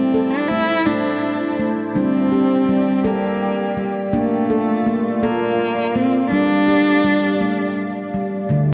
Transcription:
Already playing: A3 C4 E4 C5 A5
0.14 A4
0.30 D4
0.48 A3 E4
0.86 A3 D4
1.59 A3
1.95 G3 C4 D4 G4 D5 G5
2.32 G4
2.69 G3
2.98 C4
3.04 G3 A#3 A4
3.77 G3
4.13 A3 A#3 D4 F4 D5 F5
4.50 A4
4.86 A#3
5.23 A#3 A4
5.95 A#3 C4
6.31 G3 D4 G4
6.68 G4
7.04 G3
7.40 G3 A3
8.14 G3
8.49 D3 A3 F4 D5 A5

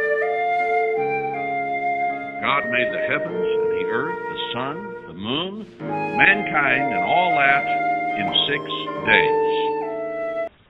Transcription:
Already playing: A#1 A3 C4 F4 A4 D5
0.22 F5
0.59 C4 F4 A4 D5
0.96 C#2 G5
1.33 C#4 F4 G#4 D#5 F5
2.08 C#4 F4 G#4 D#5
2.46 C2 D#5
2.88 D4 F4 A#4 C5
3.26 A#1 D4 F4 A4
3.30 A#4 C5
5.79 G#1 A#3
5.84 C4 F4
5.88 G#4 G#5
6.30 G#4 C5 F5
6.70 A#4 D5
7.30 C5 D#5
7.39 G#1 A#3
7.43 D4 F4
7.48 G4 D5 F5
8.10 D#5 G5
8.18 G#1 A#3
8.23 D4 E4
8.27 G4 C5 E5 C6
8.86 A#4 D5
8.95 G#1 A#3
9.00 D4 E4
9.04 G4 A4 C5 A5
9.82 E5

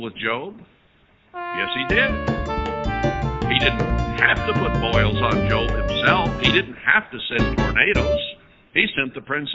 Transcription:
1.35 F4
1.89 D2 D3 A3 D4 F4 D5, high bongo, high conga
2.09 D2 A3 D4 F4 C#5, high bongo, high conga
2.27 D3 A3 D4 F4, high bongo, high conga
2.38 D2
2.46 A3 D4 F4 A4 D5, high bongo, high conga
2.57 D2
2.66 muted nylon-string guitar stroke, high bongo, high conga
2.84 A1 A3 D4 F4 G4 A4, high conga
3.03 D3 A3 D4 F4, high bongo, low bongo, high conga
3.13 B1
3.22 F4 A4, high bongo, high conga
3.42 A#1 F3 A#3 D4 F4 G4, high bongo, high conga
3.60 A#1 A#3 D4 F4, high bongo, high conga
3.79 F3 A#3 D4 F4, high bongo, high conga
3.89 A#1
3.98 A#3 D4 F4, high bongo, high conga
4.08 A#1
4.18 muted nylon-string guitar stroke, high bongo, high conga
4.36 F2 A#3 D4 F4 D5, high conga
4.55 F3 A#3 D4 F4, high bongo, low bongo, high conga
4.65 A#1
4.74 G4, high bongo, high conga
4.93 G1 D3 G3 A#3 D4 G4 D5, high bongo, high conga
5.12 G1 A#3 D4 G4 C#5, high bongo, high conga
5.31 D3 G3 A#3 D4 G4 D5, high bongo, high conga
5.41 G1
5.50 A#3 D4 G4 C#5, high bongo, high conga
5.60 G1
5.69 muted nylon-string guitar stroke, high bongo, high conga
5.88 D2 A#3 D4 G4 A#4 D5, high conga
6.07 D3 G3 A#3 D4 G4, high bongo, low bongo, high conga
6.17 G1
6.25 E4 C#5, high bongo, high conga
6.44 A1 A3 C#4 E4 G4 A4 C#5, low bongo, high conga
7.39 A1 A3 C#4 E4 G4 A4 C#5, low bongo, high conga
7.58 A1 A3 C#4 E4 G4 A4 C#5, low bongo, high conga
7.95 D2 D3 A3 D4 F4 A4 D5, low bongo, low conga

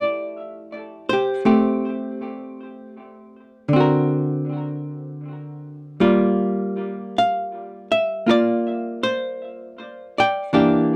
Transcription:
Already playing: F3 A3 E4 G4 A4 D5
1.09 G4 C5
1.45 A3 C4 G4
3.69 D3
3.73 C4 F#4
3.80 A#4
6.00 G3 A#3 F4
7.18 F5
7.92 E5
8.26 A#3 F4
8.31 D5
9.03 C5
10.18 D5 G5
10.53 E3 A#3 D4 G4

